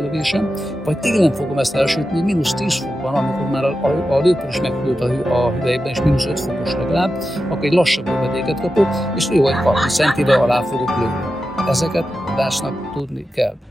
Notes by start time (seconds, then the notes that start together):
Already playing: G3 C4 E4 E5
0.16 G5
0.32 G1 G2 G4 D5
0.69 G3 C4 E4
0.88 E5
1.03 G1 G2 G4 B4 D5
1.39 G3 B3 F4 F5
1.74 D2 D3 G4 B4 E5
1.95 F5
2.09 G3 B3 F4 G5
2.45 C2 C3 A5
2.81 G3 C4 E4 G5
3.00 F5
3.16 G1 G2 C5 E5 A5
3.50 G3 C4 E4
3.69 G5
3.84 F2 F3 A4 C5 F5
4.20 A3 C4 F4 E5
4.38 D5
4.54 C2 C3 F4 A4 C5
4.89 A3 C4 F4
5.10 D5
5.25 F2 F3 F4 G#4 C5
5.61 G#3 C4 F4 E5
5.82 F5
5.96 C2 C3 F4 G#4 C5
6.31 B1 B2
6.50 D5
6.66 C2 C3 E4 G4 C5
7.01 G3 C4 E4 E5
7.36 G1 G2
7.71 G3 C4 E4
8.06 C2 C3 C5 E5 A5
8.41 A#3 C4 E4 G5
8.60 F5
8.76 G1 G2 C5 E5 A5
9.13 A#3 C4 E4
9.32 G5
9.46 F1 F2 A4 C5 F5
9.83 A3 C4 F4
10.02 G5
10.17 C2 C3
10.52 A3 C4 F4 A5
10.72 A5
10.88 F#1 F#2 F#5 A5 D6
11.23 A3 C4 D#4 C6
11.43 B5
11.58 F#2 F#3 F#5 A5 D6
11.93 A3 C4 D#4
12.14 C6
12.27 G1 G2 F5 G5 B5
12.64 G3 D4 F4
12.84 A5